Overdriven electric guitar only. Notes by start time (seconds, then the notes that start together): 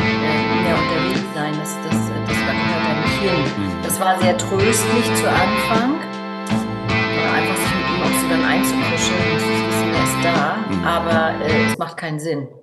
0.00 A2 A3
0.75 C3 C4
1.91 A2
2.28 A2 A3
3.05 C3 C4
4.21 A2
4.59 A2 A3
5.35 C3 C4
6.50 A2
6.89 A2 A3
7.65 C3 C4
8.04 C3 C4
8.81 A2 A3
9.18 A2 A3
9.95 C3 C4
11.11 A2
11.48 A2 A3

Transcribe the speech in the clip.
äh, mehr ja. unterwegs sein. Das, das, äh, das, mhm. Da gehört er nicht hin. Mhm. Das war sehr tröstlich zu Anfang. Einfach sich mit ihm auch so dann einzukuscheln und zu wissen, der ist da. Mhm. Aber äh, es macht keinen Sinn.